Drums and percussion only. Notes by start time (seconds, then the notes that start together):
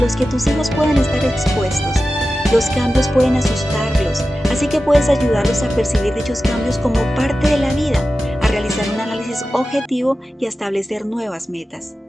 0.22 floor tom, ride
0.47 kick, snare
0.71 mid tom
0.84 floor tom
0.96 kick, closed hi-hat
1.21 closed hi-hat, floor tom
1.46 kick, snare, closed hi-hat
1.71 closed hi-hat, floor tom
1.96 kick, closed hi-hat
2.21 closed hi-hat, floor tom
2.45 kick, snare, closed hi-hat
2.57 floor tom
2.70 closed hi-hat
2.95 kick, closed hi-hat
3.20 closed hi-hat, floor tom
3.45 kick, snare, closed hi-hat
3.70 closed hi-hat, floor tom
3.95 kick, closed hi-hat
4.19 closed hi-hat, floor tom
4.45 kick, snare, closed hi-hat
4.57 floor tom
4.70 closed hi-hat
4.95 kick, closed hi-hat
5.20 closed hi-hat, floor tom
5.45 kick, snare, closed hi-hat
5.70 closed hi-hat, floor tom
5.95 kick, closed hi-hat
6.20 closed hi-hat, floor tom
6.45 kick, snare, closed hi-hat
6.57 floor tom
6.70 closed hi-hat
6.95 kick, closed hi-hat
7.20 closed hi-hat, floor tom
7.44 kick, snare, closed hi-hat
7.70 closed hi-hat, floor tom
7.94 kick, closed hi-hat
8.19 closed hi-hat, floor tom
8.44 kick, snare
8.69 snare
8.82 snare